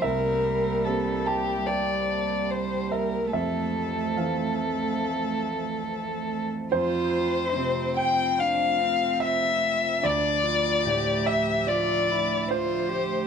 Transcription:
X:1
M:4/4
L:1/16
Q:1/4=73
K:F
V:1 name="Grand piano"
e6 a2 g6 e2 | e4 f8- f2 z2 | c6 g2 f4 e4 | d6 e2 d4 c4 |]
V:2 name="Grand piano" clef=bass
C,,4 [B,CG]12 | F,,4 [E,CA]12 | F,,4 C,12 | D,,4 A,,12 |]
V:3 name="Violin"
B4 A2 G2 d4 c2 B2 | A12- A3 z | c6 g2 f4 e4 | d6 e2 d4 c4 |]
V:4 name="Cello"
G,8 G,8 | A,12- A,3 z | F4 C4 D2 C6 | D2 F2 G4 F2 E2 F2 G2 |]
V:5 name="Ambient pad"
[B,Gc]16 | [E,A,c]16 | [A,Fc]16 | [F,A,c]16 |]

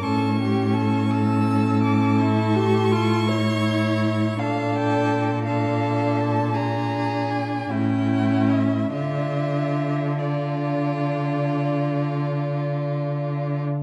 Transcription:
X:1
M:12/8
L:1/16
Q:3/8=53
K:Dm
V:1 name="Violin"
^c'6 e'4 d'2 c'12 | f2 g4 f4 a2 b4 _a2 g4 e2 | e6 d12 z6 |]
V:2 name="Violin"
A2 G2 A2 A12 ^c6 | A6 A6 _A6 E6 | F6 F16- F z |]
V:3 name="Viola"
^C12 E2 G2 F2 E6 | D6 D6 D6 ^C6 | D6 D16- D z |]
V:4 name="Cello" clef=bass
A,,24 | B,,16- B,,2 A,,6 | D,16- D,6- D, z |]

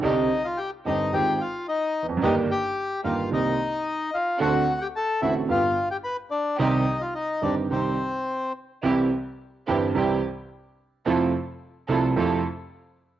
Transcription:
X:1
M:4/4
L:1/16
Q:1/4=109
K:Cm
V:1 name="Bandoneon"
[Ee]3 [Ff] [Gg]2 [Ee]2 [Gg]2 [Ff]2 [Ee]3 z | [Ee]2 [Gg]4 [Ff]2 [Ee]6 [Ff]2 | [^F^f]3 [Gg] [=A=a]2 [=E=e]2 [=F=f]3 [Gg] [=B=b]2 [Dd]2 | [Ee]3 [Ff] [Ee]2 [Dd]2 [Cc]6 z2 |
[K:C] z16 | z16 |]
V:2 name="String section"
[CDG]2 z4 [CDG]2 [CFA]2 z6 | [G,,B,EG]2 z4 [G,,B,EG]2 [CEB]2 z6 | [CD^F]2 z4 [CDF]2 [=B,=FG]2 z6 | [CEG]2 z4 [CEG]2 [CEG]2 z6 |
[K:C] [CEG]2 z4 [CEG]2 [CEG]2 z6 | [EFA]2 z4 [EFA]2 [EFA]2 z6 |]
V:3 name="Grand piano" clef=bass
[C,,C,D,G,CG]2 z4 [G,,,G,,D,G,CG]2 [A,,,A,,E,A,CF]2 z4 z/2 =E,,/2 F,,/2 ^F,,/2 | [G,,,G,,E,G,B,G]2 z4 [G,,,G,,E,G,B,G]2 [C,,C,E,B,CG]2 z6 | [D,,D,=A,C^F]2 z4 [=A,,,=A,,D,A,CF]2 [G,,,G,,D,G,=B,=F]2 z6 | [C,,C,E,G,CG]2 z4 [G,,,G,,E,G,CG]2 [C,,C,E,G,CG]2 z6 |
[K:C] [C,,C,E,G,CG]2 z4 [G,,,G,,E,G,CG]2 [C,,C,E,G,CG]2 z6 | [F,,C,F,A,E]2 z4 [C,,C,F,A,E]2 [F,,C,F,A,E]2 z6 |]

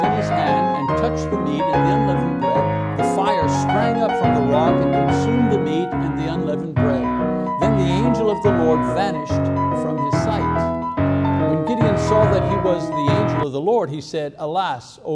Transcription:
X:1
M:4/4
L:1/16
Q:"Swing" 1/4=143
K:F#
V:1 name="Grand piano"
f d e f [^Bg]2 ^b a [db]6 [ca]2 | [Bg]6 [ca]6 [Ge]2 [ca]2- | [ca] g f d e g [Af]2 [Ge]2 [Fd]2 [Ec]2 [Ge]2 | [Af]12 z4 |
[K:B] d2 b2 d2 b2 e2 a2 e2 a2 | d2 b2 d2 b2 d2 b2 d2 b2 | e2 b2 e2 b2 d2 =a2 d2 a2 | d2 b2 d2 b2 d2 b2 d2 b2 |]
V:2 name="Grand piano" clef=bass
[G,,,G,,]4 [F,G,^B,]4 [D,,D,]4 [F,G,B,]4 | [C,,C,]4 [E,B,C]4 [G,,,G,,]4 [E,B,C]4 | [F,,,F,,]4 [F,A,C]4 [B,,,B,,F,G,B,]4 [C,,C,E,G,B,]4 | [F,,,F,,]4 [C,F,A,]4 [C,,C,]4 [C,F,A,]4 |
[K:B] [B,,,B,,]4 [D,F,B,]4 [C,,C,]4 [E,A,]4 | [B,,,B,,]4 [D,B,]4 [F,,,F,,]4 [D,B,]4 | [E,,,E,,]4 [E,B,]4 [F,,,F,,]4 [D,D]4 | [E,,,E,,]4 [B,,,,B,,,]4 [E,D]4 [E,,,E,,]4 |]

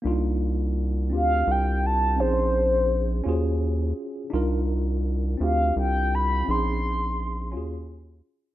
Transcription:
X:1
M:6/8
L:1/8
Q:3/8=56
K:Dphr
V:1 name="Soft synth lead"
z3 f g a | c4 z2 | z3 f g =b | c'4 z2 |]
V:2 name="Tine electric piano"
[B,DEF]3 [CDFG]3 | [C_DE_A]3 [DF_GA]3 | [DEFB]3 [CDFG]3 | [C_DE_A]3 [DF_GA]3 |]
V:3 name="Analog synth bass" clef=bass
C,,3 D,, C,,2 | B,,,3 E,,2 z | C,,3 D,, C,,2 | B,,,3 E,,2 z |]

